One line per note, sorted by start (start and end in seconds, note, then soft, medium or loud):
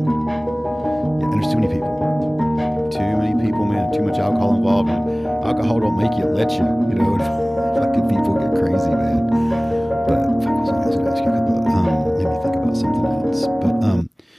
0.00 0.17 D#3 soft
0.07 2.33 D#2 soft
0.07 0.37 B5 soft
0.27 0.43 D#5 soft
0.27 0.43 G#5 soft
0.47 0.76 B4 soft
0.64 0.81 D#5 soft
0.64 0.81 G#5 soft
0.83 1.44 D#4 soft
0.83 1.00 D#5 soft
0.83 1.00 G#5 soft
1.03 1.33 D#3 soft
1.22 1.52 B5 soft
1.42 1.58 D#5 soft
1.42 1.59 G#5 soft
1.62 2.23 D#4 soft
1.62 1.92 B4 soft
1.82 1.98 D#5 soft
1.82 1.97 G#5 soft
2.01 2.18 D#3 soft
2.01 2.17 D#5 soft
2.01 2.17 G#5 soft
2.19 2.37 D#3 soft
2.39 4.64 D#2 soft
2.39 2.68 A#5 soft
2.58 2.74 D#5 soft
2.58 2.74 F#5 soft
2.76 3.06 A#4 soft
2.95 3.11 D#5 soft
2.95 3.12 F#5 soft
3.13 3.75 D#4 soft
3.13 3.30 D#5 soft
3.13 3.31 F#5 soft
3.33 3.64 A#2 soft
3.53 3.83 A#5 soft
3.74 3.90 D#5 soft
3.74 3.90 F#5 soft
3.91 4.52 D#4 soft
3.91 4.21 A#4 soft
4.09 4.26 D#5 soft
4.09 4.27 F#5 soft
4.31 4.48 A#2 soft
4.31 4.47 D#5 soft
4.31 4.47 F#5 soft
4.50 4.79 A#2 soft
4.68 6.96 D#2 soft
4.68 4.98 A#5 soft
4.88 5.04 D#5 soft
4.88 5.04 F#5 soft
5.06 5.36 A#4 soft
5.25 5.41 D#5 soft
5.25 5.42 F#5 soft
5.44 6.05 D#4 soft
5.44 5.61 D#5 soft
5.44 5.61 F#5 soft
5.63 5.93 A#2 soft
5.82 6.12 A#5 soft
6.01 6.19 D#5 soft
6.01 6.19 F#5 soft
6.22 6.84 D#4 soft
6.22 6.53 A#4 soft
6.41 6.58 D#5 soft
6.41 6.58 F#5 soft
6.60 6.78 A#2 soft
6.60 6.78 D#5 soft
6.60 6.78 F#5 soft
6.80 6.99 A#2 soft
7.00 9.27 D#2 soft
7.00 7.30 A#5 medium
7.19 7.36 C#5 soft
7.19 7.36 F5 soft
7.38 7.69 A#4 soft
7.57 7.74 C#5 soft
7.57 7.74 F5 soft
7.76 8.38 C#4 soft
7.76 7.93 C#5 soft
7.76 7.94 F5 soft
7.96 8.27 A#2 soft
8.15 8.54 D#4 soft
8.15 8.46 A#5 soft
8.35 8.52 C#5 soft
8.35 8.52 F5 soft
8.52 9.14 C#4 soft
8.52 8.84 A#4 soft
8.73 8.90 C#5 soft
8.73 8.90 F5 soft
8.92 9.10 A#2 soft
8.92 9.09 C#5 soft
8.92 9.10 F5 soft
9.12 9.42 A#2 soft
9.31 11.62 D#2 soft
9.31 9.62 A#5 soft
9.51 9.68 C#5 soft
9.51 9.69 F5 soft
9.71 10.01 A#4 soft
9.90 10.06 C#5 soft
9.90 10.06 F5 soft
10.07 10.70 C#4 soft
10.07 10.25 C#5 soft
10.07 10.26 F5 soft
10.28 10.59 A#2 soft
10.47 10.87 D#4 soft
10.47 10.78 A#5 soft
10.67 10.85 C#5 soft
10.67 10.85 F5 soft
10.85 11.49 C#4 soft
10.85 11.18 A#4 soft
11.06 11.24 C#5 soft
11.06 11.24 F5 soft
11.26 11.45 A#2 soft
11.26 11.44 C#5 soft
11.26 11.44 F5 soft
11.47 11.66 A#2 soft
11.66 14.02 D#2 soft
11.66 11.97 A#5 medium
11.87 12.04 C#5 soft
11.87 12.04 F#5 soft
12.05 12.37 A#4 soft
12.25 12.42 C#5 soft
12.25 12.43 F#5 soft
12.44 13.08 C#4 soft
12.44 12.62 C#5 soft
12.44 12.62 F#5 soft
12.63 12.96 A#2 soft
12.84 13.24 D#4 soft
12.84 13.16 A#5 soft
13.03 13.22 C#5 soft
13.03 13.22 F#5 soft
13.24 13.89 C#4 soft
13.24 13.56 A#4 soft
13.43 13.62 C#5 soft
13.43 13.62 F#5 soft
13.64 13.83 A#2 soft
13.64 13.83 C#5 soft
13.64 13.83 F#5 soft
13.84 14.02 A#2 soft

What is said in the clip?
going on. Yeah, and there's too many people. Too many people. Too many people, man. and Too much alcohol involved, and alcohol don't make you; it lets you. You know, and fucking people get crazy, man. But fuck, I was going to ask, gonna ask you a couple of um, made me think about something else. But um,